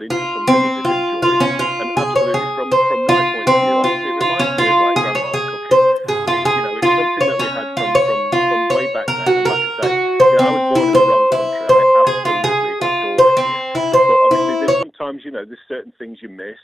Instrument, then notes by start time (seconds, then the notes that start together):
cuban tres
0.10 F4
0.48 C4
0.85 F4
1.22 F4
1.40 C#4
1.59 F4
1.97 G#4
2.16 C#5
2.34 G#4
2.72 C5
3.09 F4
3.47 C4
3.84 F4
4.21 F4
4.39 C#4
4.58 F4
4.96 G#4
5.15 C#5
5.34 G#4
5.71 C5
6.08 G#4
6.27 F4
6.45 G#4
6.82 F4
7.21 C#5
7.39 C#4
7.77 F4
7.95 C#5
8.32 F4
8.70 C#5
9.08 A#4
9.26 F#4
9.45 A#4
9.83 F#4
10.20 C5
10.39 C4
10.75 E4
10.95 C5
11.32 E4
11.69 C5
12.07 G#4
12.25 F4
12.44 G#4
12.81 F4
13.18 C5
13.37 C4
13.75 E4
13.93 C5
14.31 E4
14.68 C#5